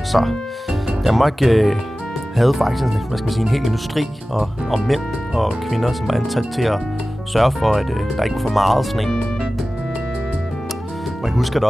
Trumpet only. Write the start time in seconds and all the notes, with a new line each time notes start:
Already playing: F#4
0.15 C5
1.63 G4
1.99 A#4
2.54 A4
3.04 F#4
3.09 G4
3.46 F4
4.59 G4
4.96 A#4
5.52 A4
6.07 G#4
6.44 F#4
7.55 A#4
7.92 C5
8.47 D#5
8.66 C5
8.85 C#5
9.04 D5
9.39 E5
9.58 E5
10.50 G4
10.81 A4
10.87 A#4
11.25 A4
11.43 G4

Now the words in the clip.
så Danmark øh, havde faktisk en, man skal sige, en hel industri og, og mænd og kvinder, som var ansat til at sørge for, at øh, der ikke var for meget sne. Og jeg husker det